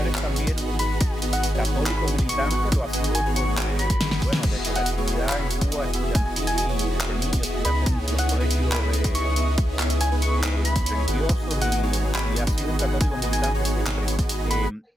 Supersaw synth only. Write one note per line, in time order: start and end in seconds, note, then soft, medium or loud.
0.00 0.12 B3 medium
0.00 0.12 D#4 medium
0.00 0.12 F#4 medium
0.00 0.12 G#4 medium
0.00 0.12 C#5 loud
0.15 0.45 B3 medium
0.15 0.45 D#4 medium
0.15 0.45 F#4 medium
0.15 0.45 G#4 medium
0.15 0.45 C#5 medium
0.47 0.77 B3 medium
0.47 0.77 D#4 medium
0.47 0.77 F#4 medium
0.47 0.77 G#4 medium
0.47 0.77 D#5 loud
0.79 0.98 B3 medium
0.79 0.98 D#4 medium
0.79 0.98 F#4 medium
0.79 0.98 G#4 medium
0.79 0.98 F#5 medium
1.01 1.20 B3 medium
1.01 1.20 D#4 medium
1.01 1.20 G#4 medium
1.01 1.20 D#5 loud
1.22 1.52 B3 medium
1.22 1.52 D#4 medium
1.22 1.52 F#4 medium
1.22 1.52 G#4 medium
1.22 1.52 D#5 medium
1.54 1.84 B3 medium
1.54 1.84 D#4 medium
1.54 1.84 F#4 medium
1.54 1.84 G#4 medium
1.54 1.84 C#5 loud
1.86 2.16 B3 medium
1.86 2.16 D#4 medium
1.86 2.16 F#4 medium
1.86 2.16 G#4 medium
1.86 2.16 C#5 medium
2.19 2.48 B3 medium
2.19 2.48 D#4 medium
2.19 2.48 F#4 medium
2.19 2.48 G#4 medium
2.19 2.48 D#5 loud
2.51 2.70 B3 medium
2.51 2.70 D#4 medium
2.51 2.70 F#4 medium
2.51 2.70 G#4 medium
2.51 2.70 F#5 medium
2.72 2.91 B3 medium
2.72 2.91 D#4 medium
2.72 2.91 F#4 medium
2.72 2.91 G#4 medium
2.93 3.23 B3 medium
2.93 3.23 D#4 medium
2.93 3.23 F#4 medium
2.93 3.23 G#4 medium
2.93 3.23 D#5 medium
3.26 3.55 B3 medium
3.26 3.55 D#4 medium
3.26 3.55 F#4 medium
3.26 3.55 G#4 medium
3.26 3.55 C#5 loud
3.58 3.88 B3 medium
3.58 3.88 D#4 medium
3.58 3.88 F#4 medium
3.58 3.88 G#4 medium
3.58 3.88 C#5 medium
4.01 4.41 B3 medium
4.01 4.41 D#4 medium
4.01 4.41 F#4 medium
4.01 4.41 G#4 medium
4.01 4.41 G#5 medium
4.44 4.62 B3 medium
4.44 4.62 E4 medium
4.44 4.62 F#4 medium
4.44 4.62 G#4 medium
4.44 4.62 D#5 medium
4.65 4.95 B3 medium
4.65 4.95 E4 medium
4.65 4.95 F#4 medium
4.65 4.95 G#4 medium
4.65 4.95 D#5 medium
4.97 5.27 B3 medium
4.97 5.27 E4 medium
4.97 5.27 F#4 medium
4.97 5.27 G#4 medium
4.97 5.27 C#5 loud
5.29 5.59 B3 medium
5.62 5.91 B3 medium
5.62 5.91 E4 medium
5.62 5.91 F#4 medium
5.62 5.91 G#4 medium
5.62 5.91 D#5 loud
5.93 6.12 B3 medium
5.93 6.12 E4 medium
5.93 6.12 F#4 medium
5.93 6.12 G#4 medium
5.93 6.12 E5 medium
6.36 6.66 B3 medium
6.36 6.66 E4 medium
6.36 6.66 F#4 medium
6.36 6.66 G#4 medium
6.36 6.66 D#5 medium
6.69 6.98 B3 medium
6.69 6.98 E4 medium
6.69 6.98 F#4 medium
6.69 6.98 G#4 medium
6.69 6.98 C#5 loud
7.01 7.30 B3 medium
7.01 7.30 E4 medium
7.01 7.30 F#4 medium
7.01 7.30 G#4 medium
7.01 7.30 C#5 medium
7.33 7.62 B3 medium
7.33 7.62 E4 medium
7.33 7.62 F#4 medium
7.33 7.62 G#4 medium
7.33 7.62 D#5 loud
7.65 7.84 B3 medium
7.65 7.84 D#4 medium
7.65 7.84 E4 medium
7.65 7.84 G#4 medium
7.65 7.84 D#5 medium
8.08 8.37 B3 medium
8.08 8.37 D#4 medium
8.08 8.37 E4 medium
8.08 8.37 G#4 medium
8.08 8.37 C#5 medium
8.40 8.70 B3 medium
8.40 8.70 D#4 medium
8.40 8.70 E4 medium
8.40 8.70 G#4 medium
8.40 8.70 B4 loud
8.72 9.02 E4 medium
8.72 9.02 G#4 medium
8.72 9.02 B4 medium
9.04 9.34 B3 loud
9.04 9.34 D#4 medium
9.04 9.34 E4 medium
9.04 9.34 G#4 medium
9.04 9.34 C#5 loud
9.36 9.55 B3 medium
9.36 9.55 D#4 medium
9.36 9.55 E4 medium
9.36 9.55 G#4 medium
9.36 9.55 D#5 medium
9.58 9.77 B3 medium
9.58 9.77 D#4 medium
9.58 9.77 G#4 medium
9.58 9.77 C#5 loud
9.79 10.09 B3 medium
9.79 10.09 D#4 medium
9.79 10.09 E4 medium
9.79 10.09 G#4 medium
9.79 10.09 C#5 medium
10.11 10.41 B3 medium
10.11 10.41 D#4 medium
10.11 10.41 E4 medium
10.11 10.41 G#4 medium
10.11 10.41 B4 loud
10.43 10.73 B3 medium
10.43 10.73 D#4 medium
10.43 10.73 E4 medium
10.43 10.73 G#4 medium
10.43 10.73 B4 medium
10.76 11.05 B3 medium
10.76 11.05 D#4 medium
10.76 11.05 E4 medium
10.76 11.05 G#4 medium
10.76 11.05 C#5 loud
11.08 11.27 B3 medium
11.08 11.27 D#4 medium
11.08 11.27 F#4 medium
11.08 11.27 G#4 medium
11.08 11.27 F#5 medium
11.29 11.48 B3 medium
11.29 11.48 D#4 medium
11.29 11.48 F#4 medium
11.29 11.48 G#4 medium
11.29 11.48 D#5 loud
11.51 11.80 B3 medium
11.51 11.80 D#4 medium
11.51 11.80 F#4 medium
11.51 11.80 G#4 medium
11.51 11.80 D#5 medium
11.83 12.12 B3 medium
11.83 12.12 D#4 medium
11.83 12.12 F#4 medium
11.83 12.12 G#4 medium
11.83 12.12 C#5 loud
12.15 12.45 B3 medium
12.15 12.45 D#4 medium
12.15 12.45 F#4 medium
12.15 12.45 G#4 medium
12.15 12.45 C#5 loud
12.47 12.77 B3 loud
12.47 12.77 D#4 medium
12.47 12.77 F#4 medium
12.47 12.77 G#4 medium
12.47 12.77 D#5 loud
12.79 12.98 B3 medium
12.79 12.98 D#4 medium
12.79 12.98 F#4 medium
12.79 12.98 G#4 medium
12.79 12.98 F#5 medium
13.01 13.20 B3 medium
13.01 13.20 D#4 medium
13.01 13.20 G#4 medium
13.01 13.20 D#5 loud
13.22 13.52 B3 medium
13.22 13.52 D#4 medium
13.22 13.52 F#4 medium
13.22 13.52 G#4 medium
13.22 13.52 D#5 medium
13.54 13.84 B3 medium
13.54 13.84 D#4 medium
13.54 13.84 F#4 medium
13.54 13.84 G#4 medium
13.54 13.84 C#5 loud
13.86 14.16 D#4 medium
13.86 14.16 F#4 medium
13.86 14.16 G#4 medium
13.86 14.16 C#5 medium
14.19 14.48 B3 medium
14.19 14.48 D#4 medium
14.19 14.48 F#4 medium
14.19 14.48 G#4 medium
14.19 14.48 D#5 loud
14.51 14.70 B3 medium
14.51 14.70 D#4 medium
14.51 14.70 F#4 medium
14.51 14.70 G#4 medium
14.51 14.70 F#5 medium